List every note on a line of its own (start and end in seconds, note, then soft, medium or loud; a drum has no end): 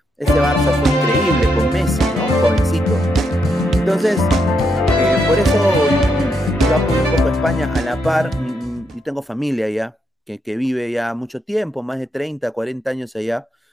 0.27 0.51 D2 medium
0.27 2.25 D3 medium
0.27 9.43 D3 medium
0.27 4.84 A3 medium
0.27 2.27 C4 medium
0.27 2.25 C4 medium
0.27 0.82 D4 loud
0.27 2.27 F4 medium
0.27 2.26 F4 medium
0.27 0.82 D5 loud
0.27 2.26 D5 medium
0.27 kick loud
0.27 closed hi-hat medium
0.27 muted conga soft
0.44 closed hi-hat soft
0.44 muted conga soft
0.56 0.80 D2 loud
0.56 open hi-hat medium
0.56 high conga medium
0.73 closed hi-hat medium
0.85 1.08 D3 loud
0.85 1.68 C4 loud
0.85 1.67 C5 loud
0.85 kick loud
0.85 snare loud
0.85 clap medium
0.85 closed hi-hat medium
0.85 muted conga soft
1.01 closed hi-hat soft
1.14 open hi-hat medium
1.14 low conga medium
1.30 1.40 D2 medium
1.30 closed hi-hat soft
1.30 high conga medium
1.43 1.66 D2 medium
1.43 kick medium
1.43 closed hi-hat medium
1.59 closed hi-hat medium
1.59 muted conga soft
1.71 1.94 D2 medium
1.71 open hi-hat medium
1.87 closed hi-hat soft
1.87 high conga medium
2.00 2.13 A3 medium
2.00 2.13 A4 medium
2.00 kick loud
2.00 snare loud
2.00 clap medium
2.00 closed hi-hat medium
2.00 muted conga soft
2.16 2.26 B3 medium
2.16 2.26 B4 medium
2.16 closed hi-hat soft
2.16 muted conga soft
2.16 high conga medium
2.28 2.52 F2 medium
2.28 7.14 F3 medium
2.28 4.55 F3 medium
2.28 2.41 C4 medium
2.28 4.85 C4 medium
2.28 4.56 C4 medium
2.28 3.99 A4 medium
2.28 2.41 C5 loud
2.28 open hi-hat medium
2.28 low conga medium
2.32 4.00 D5 medium
2.44 2.55 D4 medium
2.44 2.55 D5 medium
2.44 closed hi-hat soft
2.58 2.81 F2 medium
2.58 kick loud
2.58 closed hi-hat medium
2.74 closed hi-hat medium
2.86 3.10 F2 medium
2.86 open hi-hat medium
2.86 high conga medium
3.04 closed hi-hat medium
3.15 kick loud
3.15 snare loud
3.15 clap medium
3.15 closed hi-hat medium
3.15 muted conga soft
3.31 3.46 F2 medium
3.31 closed hi-hat soft
3.31 muted conga soft
3.43 3.67 F3 medium
3.43 open hi-hat medium
3.43 low conga medium
3.59 closed hi-hat soft
3.59 high conga medium
3.73 3.96 F3 loud
3.73 kick loud
3.73 closed hi-hat medium
3.73 muted conga soft
3.90 closed hi-hat medium
4.02 open hi-hat medium
4.17 4.28 F2 medium
4.17 4.30 D5 medium
4.17 4.30 B5 medium
4.17 closed hi-hat soft
4.17 high conga medium
4.31 4.53 F2 medium
4.31 4.46 E5 medium
4.31 4.46 C6 medium
4.31 kick loud
4.31 snare loud
4.31 clap medium
4.31 closed hi-hat medium
4.46 4.60 C5 medium
4.46 4.59 A5 medium
4.46 closed hi-hat soft
4.46 high conga medium
4.58 4.88 F#1 medium
4.58 4.76 B4 soft
4.58 4.75 G5 medium
4.58 open hi-hat medium
4.58 low conga medium
4.76 5.04 A4 soft
4.76 5.04 F5 medium
4.76 closed hi-hat soft
4.87 5.11 G1 medium
4.87 9.43 G3 medium
4.87 6.57 G3 medium
4.87 7.16 B3 medium
4.87 6.57 D4 medium
4.87 5.42 E4 medium
4.87 6.58 F4 medium
4.87 6.58 B4 medium
4.87 5.42 E5 loud
4.87 kick medium
4.87 closed hi-hat medium
5.04 closed hi-hat medium
5.04 muted conga soft
5.17 5.40 G1 loud
5.17 open hi-hat medium
5.17 high conga medium
5.33 closed hi-hat medium
5.45 5.68 G2 medium
5.45 6.28 D4 loud
5.45 6.28 D5 loud
5.45 kick loud
5.45 snare loud
5.45 clap medium
5.45 closed hi-hat medium
5.45 muted conga soft
5.61 closed hi-hat soft
5.74 open hi-hat medium
5.74 low conga medium
5.90 6.01 G1 medium
5.90 closed hi-hat soft
5.90 high conga medium
6.03 6.26 G1 medium
6.03 kick loud
6.03 closed hi-hat medium
6.03 muted conga soft
6.19 closed hi-hat medium
6.19 muted conga soft
6.32 6.55 G1 medium
6.32 open hi-hat medium
6.47 closed hi-hat soft
6.47 high conga medium
6.59 6.83 B1 medium
6.59 7.18 G3 medium
6.59 6.73 A3 medium
6.59 7.18 D4 soft
6.59 7.18 F4 soft
6.59 6.73 A4 loud
6.59 7.19 B4 medium
6.59 kick loud
6.59 snare loud
6.59 clap medium
6.59 closed hi-hat medium
6.76 6.86 B3 medium
6.76 6.87 B4 medium
6.76 closed hi-hat soft
6.76 muted conga soft
6.76 high conga medium
6.87 7.18 B1 medium
6.87 7.01 C4 medium
6.87 7.01 C5 medium
6.87 open hi-hat medium
6.87 low conga medium
7.04 7.15 D4 medium
7.04 7.15 D5 medium
7.04 closed hi-hat soft
7.16 7.41 C2 medium
7.16 9.43 C3 medium
7.16 9.43 C4 medium
7.16 9.46 C4 medium
7.16 9.44 E4 medium
7.16 9.46 E4 medium
7.16 8.88 D5 medium
7.16 kick loud
7.16 closed hi-hat medium
7.16 muted conga soft
7.33 closed hi-hat soft
7.46 7.70 C2 medium
7.46 open hi-hat medium
7.46 high conga medium
7.63 closed hi-hat medium
7.75 kick loud
7.75 snare loud
7.75 clap medium
7.75 closed hi-hat medium
7.75 muted conga soft
7.91 8.02 C2 medium
7.91 closed hi-hat soft
8.04 8.27 C3 medium
8.04 open hi-hat medium
8.04 low conga medium
8.20 closed hi-hat soft
8.20 high conga medium
8.32 8.45 C3 medium
8.32 kick loud
8.32 closed hi-hat medium
8.32 muted conga soft
8.49 closed hi-hat soft
8.61 8.75 C2 medium
8.61 open hi-hat medium
8.76 8.88 C2 medium
8.76 closed hi-hat soft
8.76 high conga medium
8.90 9.03 G1 loud
8.90 9.06 E5 medium
8.90 9.06 C6 medium
8.90 kick loud
8.90 snare medium
8.90 clap medium
8.90 closed hi-hat medium
8.90 muted conga soft
9.06 9.34 C5 medium
9.06 9.34 A5 medium
9.06 closed hi-hat soft
9.06 muted conga soft
9.06 high conga medium
9.17 9.32 A#1 medium
9.17 open hi-hat medium
9.17 low conga medium
9.35 9.45 B1 medium
9.35 9.62 B4 medium
9.35 9.62 G5 medium
9.35 closed hi-hat soft